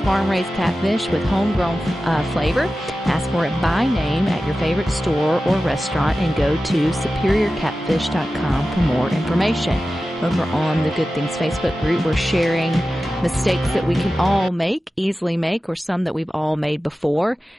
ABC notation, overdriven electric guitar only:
X:1
M:4/4
L:1/16
Q:1/4=99
K:Cm
V:1 name="Overdriven electric guitar" clef=bass
[F,,C,F,=A,CF]2 [F,,C,F,A,CF]2 [F,,C,F,A,CF]2 [F,,C,F,A,CF]2 [F,,C,F,A,CF]2 [F,,C,F,A,CF]2 [F,,C,F,A,CF]2 [F,,C,F,A,CF]2 | [C,E,G,CG]2 [C,E,G,CG]2 [C,E,G,CG]2 [C,E,G,CG]2 [C,E,G,CG]2 [C,E,G,CG]2 [C,E,G,CG]2 [C,E,G,CG]2 | [C,E,G,CG]2 [C,E,G,CG]2 [C,E,G,CG]2 [C,E,G,CG]2 [C,E,G,CG]2 [C,E,G,CG]2 [C,E,G,CG]2 [C,E,G,CG]2 | [D,A,DF]2 [D,A,DF]2 [D,A,DF]2 [D,A,DF]2 [D,A,DF]2 [D,A,DF]2 [D,A,DF]2 [D,A,DF]2 |
[F,,C,F,=A,CF]2 [F,,C,F,A,CF]2 [F,,C,F,A,CF]2 [F,,C,F,A,CF]2 [F,,C,F,A,CF]2 [F,,C,F,A,CF]2 [F,,C,F,A,CF]2 [F,,C,F,A,CF]2 | [C,E,G,CG]3 [G,CG] [C,E,G,CG]2 [E,G,CG]3 [G,CG] [E,G,CG]2 [C,E,G,CG]3 [G,CG] |]